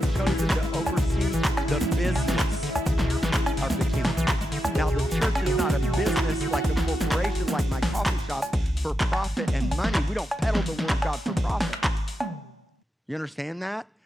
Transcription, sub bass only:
0.27 0.36 B1 loud
0.39 0.47 G#1 medium
0.63 0.71 G#1 medium
0.97 1.28 C#2 loud
1.34 1.42 G#1 medium
1.68 1.78 G#1 medium
2.16 2.25 B1 loud
2.28 2.36 G#1 loud
2.52 2.60 G#1 medium
2.86 3.17 C#2 loud
3.23 3.31 G#1 medium
3.57 3.66 G#1 medium
4.17 4.25 B1 loud
4.41 4.49 G#1 medium
4.75 5.06 C#2 loud
5.12 5.20 G#1 medium
5.46 5.55 G#1 medium
5.93 6.03 B1 loud
6.06 6.14 G#1 loud
6.30 6.38 G#1 medium
6.64 6.95 C#2 loud
7.01 7.09 G#1 medium
7.35 7.44 G#1 medium
7.82 7.92 B1 medium
7.95 8.03 G#1 loud
8.19 8.27 G#1 medium
8.53 8.84 C#2 loud
8.90 8.98 G#1 medium
9.24 9.33 G#1 medium
9.71 9.81 B1 loud
9.84 9.92 G#1 loud
10.08 10.16 G#1 medium

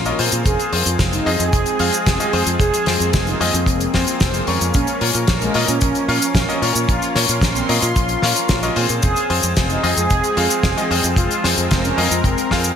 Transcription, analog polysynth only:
0.00 0.35 F4 loud
0.46 0.72 G#4 loud
1.13 1.30 D#4 medium
1.40 2.49 G#4 loud
2.60 2.86 G#4 loud
3.27 3.44 D#4 loud
3.54 4.64 C4 loud
4.74 5.00 C#4 loud
5.42 5.59 G#3 loud
5.68 6.78 C#4 loud
6.89 7.14 F4 loud
7.56 7.73 C4 medium
7.83 8.92 F4 loud
9.03 9.29 G#4 loud
9.70 9.87 D#4 medium
9.97 11.07 G#4 loud
11.17 11.43 F4 loud
11.84 12.02 C#4 medium
12.11 12.76 C4 loud

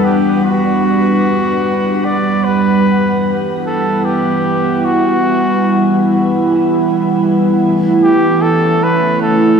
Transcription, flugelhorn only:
0.05 0.44 G4 medium
0.44 2.06 F#4 medium
2.05 2.46 D5 medium
2.44 3.38 B4 medium
3.67 4.06 A4 medium
4.05 4.86 G4 medium
4.85 6.45 F#4 medium
8.03 8.43 G4 medium
8.42 8.85 A4 medium
8.83 9.21 B4 medium
9.22 9.60 A4 medium

